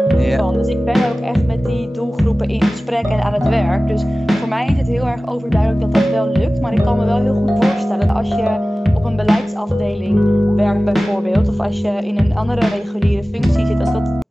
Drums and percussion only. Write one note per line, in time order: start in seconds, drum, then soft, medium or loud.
0.11 kick loud
0.95 snare loud
1.35 kick loud
2.19 kick medium
2.62 snare loud
4.29 snare loud
4.68 kick loud
5.52 kick loud
5.95 snare loud
6.36 kick medium
6.77 kick loud
7.62 snare loud
8.02 kick medium
8.86 kick medium
9.28 snare loud
10.96 snare loud
11.35 kick loud
12.19 kick loud
12.62 snare loud
13.02 kick medium
13.43 kick loud
13.43 closed hi-hat medium
13.85 shaker soft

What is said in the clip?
ja. van. Dus ik ben ook echt met die doelgroepen in gesprek en aan het werk. Dus ja. voor mij is het heel erg overduidelijk dat dat wel lukt. Maar ik kan me wel heel goed voorstellen als je op een beleidsafdeling werkt bijvoorbeeld... of als je in een andere reguliere functie zit... dat, dat,